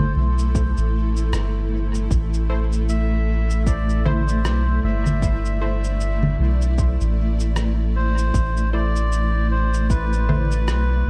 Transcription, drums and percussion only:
0.00 low conga
0.39 cabasa
0.55 kick, cabasa
0.77 cabasa
1.17 cabasa
1.33 cross-stick, cabasa
1.95 cabasa
2.11 kick, cabasa
2.34 cabasa
2.73 cabasa
2.89 cabasa
3.50 cabasa
3.67 kick, cabasa
3.89 cabasa
4.06 low conga
4.28 cabasa
4.45 cross-stick, cabasa
5.06 low conga, cabasa
5.22 kick, cabasa
5.45 cabasa
5.84 cabasa
6.00 cabasa
6.23 low conga
6.62 cabasa
6.78 kick, cabasa
7.01 cabasa
7.40 cabasa
7.56 cross-stick, cabasa
8.18 cabasa
8.34 kick, cabasa
8.57 cabasa
8.96 cabasa
9.12 cabasa
9.74 cabasa
9.90 kick, cabasa
10.13 cabasa
10.29 low conga
10.52 cabasa
10.68 cross-stick, cabasa

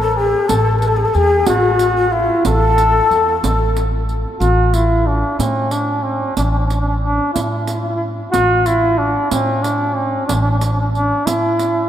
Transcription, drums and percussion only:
0.49 riq
0.82 riq
1.14 riq
1.46 riq
1.79 riq
2.45 riq
2.78 riq
3.11 riq
3.44 riq
3.77 riq
4.09 riq
4.41 riq
4.74 riq
5.40 riq
5.71 riq
6.37 riq
6.70 riq
7.36 riq
7.67 riq
8.34 riq
8.66 riq
9.31 riq
9.64 riq
10.29 riq
10.61 riq
10.95 riq
11.27 riq
11.59 riq

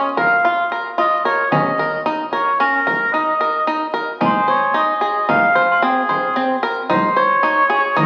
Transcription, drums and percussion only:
0.17 frame drum
0.98 frame drum
1.52 frame drum
1.80 frame drum
2.06 frame drum
2.87 frame drum
3.94 frame drum
4.22 frame drum
5.29 frame drum
5.56 frame drum
6.11 frame drum
6.90 frame drum
7.97 frame drum

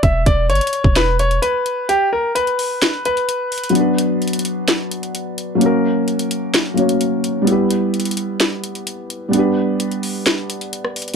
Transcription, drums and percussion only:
0.03 kick, closed hi-hat
0.26 kick, closed hi-hat
0.50 closed hi-hat
0.55 closed hi-hat
0.61 closed hi-hat
0.67 closed hi-hat
0.73 closed hi-hat
0.84 kick
0.96 snare, closed hi-hat
1.19 closed hi-hat
1.31 closed hi-hat
1.43 closed hi-hat
1.66 closed hi-hat
1.89 closed hi-hat
2.36 closed hi-hat
2.47 closed hi-hat
2.59 open hi-hat
2.82 snare, closed hi-hat
3.05 closed hi-hat
3.17 closed hi-hat
3.29 closed hi-hat
3.52 closed hi-hat, open hi-hat
3.58 closed hi-hat
3.64 closed hi-hat
3.69 closed hi-hat
3.75 closed hi-hat
3.98 closed hi-hat
4.22 closed hi-hat
4.28 closed hi-hat
4.33 closed hi-hat
4.39 closed hi-hat
4.45 closed hi-hat
4.68 snare, closed hi-hat
4.91 closed hi-hat
5.03 closed hi-hat
5.15 closed hi-hat
5.38 closed hi-hat
5.61 closed hi-hat
6.08 closed hi-hat
6.19 closed hi-hat
6.31 closed hi-hat
6.54 snare, closed hi-hat
6.77 closed hi-hat
6.89 closed hi-hat
7.01 closed hi-hat
7.24 closed hi-hat
7.47 closed hi-hat
7.70 closed hi-hat
7.94 closed hi-hat
8.00 closed hi-hat
8.05 closed hi-hat
8.11 closed hi-hat
8.17 closed hi-hat
8.40 snare, closed hi-hat
8.64 closed hi-hat
8.75 closed hi-hat
8.87 closed hi-hat
9.10 closed hi-hat
9.33 closed hi-hat
9.80 closed hi-hat
9.91 closed hi-hat
10.03 open hi-hat
10.26 snare, closed hi-hat
10.50 closed hi-hat
10.61 closed hi-hat
10.73 closed hi-hat
10.85 cross-stick
10.96 closed hi-hat, open hi-hat
11.02 closed hi-hat
11.08 closed hi-hat

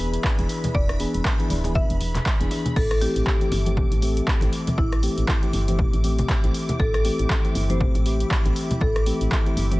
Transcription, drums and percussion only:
0.14 closed hi-hat
0.24 kick, clap
0.39 closed hi-hat, muted conga
0.49 open hi-hat
0.63 closed hi-hat, high conga, low conga
0.74 kick, muted conga
0.89 cross-stick, closed hi-hat
1.00 open hi-hat
1.14 closed hi-hat
1.25 kick, cross-stick, clap, muted conga
1.40 closed hi-hat
1.50 open hi-hat
1.64 closed hi-hat, muted conga, high conga
1.75 kick, low conga
1.90 closed hi-hat
2.01 open hi-hat, high conga
2.14 clap, closed hi-hat, muted conga, low conga
2.26 kick, clap, open hi-hat
2.41 closed hi-hat
2.51 open hi-hat, muted conga
2.65 closed hi-hat, low conga
2.76 kick, crash
2.91 cross-stick, closed hi-hat
3.01 open hi-hat
3.16 closed hi-hat, muted conga
3.27 kick, cross-stick, clap
3.41 closed hi-hat
3.52 open hi-hat, muted conga
3.66 closed hi-hat, high conga
3.77 kick, low conga
3.92 closed hi-hat
4.02 open hi-hat, muted conga
4.17 closed hi-hat
4.27 kick, clap
4.41 closed hi-hat, muted conga
4.53 open hi-hat
4.67 closed hi-hat, high conga, low conga
4.78 kick
4.92 cross-stick, closed hi-hat, muted conga
5.03 open hi-hat
5.18 closed hi-hat
5.28 kick, cross-stick, clap, muted conga
5.43 closed hi-hat
5.53 open hi-hat
5.68 closed hi-hat, high conga
5.79 kick, muted conga, low conga
5.93 closed hi-hat
6.04 open hi-hat, high conga
6.18 closed hi-hat, muted conga, low conga
6.29 kick, clap, open hi-hat
6.44 closed hi-hat
6.54 open hi-hat
6.69 closed hi-hat, muted conga, low conga
6.80 kick
6.94 cross-stick, closed hi-hat
7.05 open hi-hat, muted conga
7.19 closed hi-hat
7.30 kick, cross-stick, clap
7.45 closed hi-hat
7.55 open hi-hat, muted conga
7.69 closed hi-hat, high conga
7.80 kick, low conga
7.95 closed hi-hat, muted conga
8.06 open hi-hat
8.20 closed hi-hat
8.31 kick, clap
8.45 closed hi-hat, muted conga
8.56 open hi-hat
8.71 closed hi-hat, high conga, low conga
8.81 kick, muted conga
8.96 cross-stick, closed hi-hat
9.06 open hi-hat
9.21 closed hi-hat
9.31 kick, cross-stick, clap, muted conga
9.46 closed hi-hat
9.57 open hi-hat
9.71 closed hi-hat, muted conga, high conga

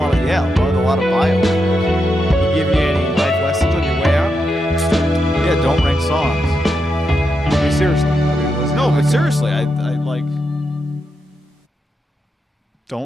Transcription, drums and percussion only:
0.13 kick, floor tom
0.56 kick, floor tom
1.43 snare
2.30 kick, floor tom
2.74 kick
2.95 floor tom
3.17 snare
3.61 floor tom
4.05 floor tom
4.92 snare
5.78 kick, floor tom
6.44 floor tom
6.65 snare
7.09 floor tom
7.52 snare, floor tom, crash

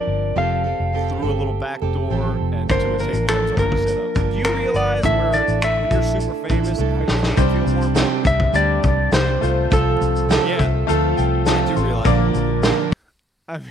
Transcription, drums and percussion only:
2.70 kick, shaker
2.99 shaker
3.14 shaker
3.29 finger snap, shaker
3.57 kick, shaker
3.72 kick
3.87 shaker
4.15 kick, shaker
4.45 finger snap, shaker
4.74 shaker
5.03 kick, shaker
5.33 shaker
5.48 shaker
5.62 finger snap, shaker
5.91 kick, shaker
6.07 shaker
6.20 shaker
6.49 kick, shaker
6.64 shaker
7.08 snare
7.23 snare
7.37 kick, shaker
7.67 shaker
7.82 shaker
7.96 snare, shaker
8.25 kick, shaker
8.40 kick
8.54 shaker
8.83 kick, shaker
9.13 snare, shaker
9.43 shaker
9.72 kick, shaker
10.02 shaker
10.16 shaker
10.31 snare, shaker
10.59 kick, shaker
10.89 shaker
11.18 shaker
11.46 snare, shaker
11.77 shaker
12.05 kick, shaker
12.35 shaker
12.63 snare, shaker

